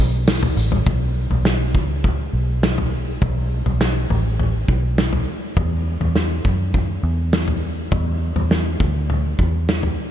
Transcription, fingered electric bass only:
Already playing: B1
0.57 A1
0.86 B1
1.30 B1
1.75 C#2
2.33 B1
3.22 B1
3.66 B1
4.10 A1
4.68 B1
5.57 E2
6.00 E2
6.45 F#2
7.03 E2
7.92 E2
8.36 E2
8.80 D2
9.39 E2

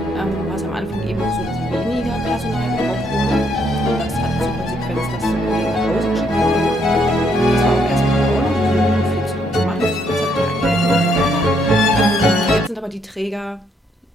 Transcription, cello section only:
Already playing: E3
0.92 A2
1.46 E2
1.98 E2
2.52 B2
3.05 C#2
3.58 D2
4.12 E2
4.67 B2
5.22 A2
5.76 A2
6.29 E2
6.82 E2
7.35 B2
7.89 C#3
8.43 F#2
9.54 F#3
9.81 E3
10.08 D3
10.35 C#3
10.62 F3
11.15 D3
11.42 C#3
11.69 A3
11.96 G#3
12.21 F#3
12.47 E3

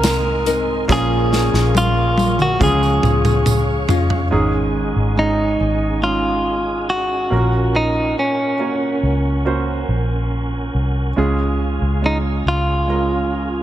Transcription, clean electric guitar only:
Already playing: A#4
0.92 G#4
1.78 F4
2.42 F#4
2.63 G#4
5.19 D#4
6.04 F4
6.90 F#4
7.76 D#4
8.19 C#4
12.06 D#4
12.48 F4

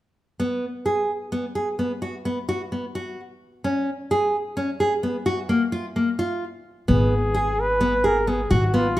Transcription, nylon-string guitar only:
0.40 B3
0.86 G#4
1.32 B3
1.55 G#4
1.79 B3
2.02 F#4
2.25 B3
2.49 F#4
2.72 B3
2.95 F#4
3.64 C#4
4.11 G#4
4.57 C#4
4.80 G#4
5.03 B3
5.26 F#4
5.49 A#3
5.72 F4
5.96 A#3
6.19 F4
6.88 B3
7.35 G#4
7.81 B3
8.04 G#4
8.27 B3
8.51 F#4
8.74 B3

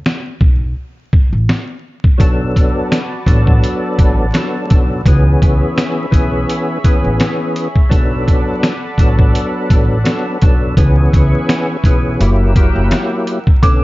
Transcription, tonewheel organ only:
2.17 F#3 B3 D4 A4
3.26 F#3 B3 D4 A4
4.33 F#3 B3 D4 A4
4.67 F#3 B3 D4 A4
5.07 E3 B3 C#4 G#4
6.11 E3 B3 C#4 G#4
6.84 E3 B3 C#4 G#4
7.89 F#3 B3 D4 A4
9.00 F#3 B3 D4 A4
10.04 F#3 B3 D4 A4
10.42 F#3 B3 D4 A4
10.77 E3 B3 C#4 G#4
11.85 E3 B3 C#4 G#4
12.20 F#3 A#3 E4 G4
12.56 F#3 A#3 E4 G4
13.62 D3 B3 C#4 A4

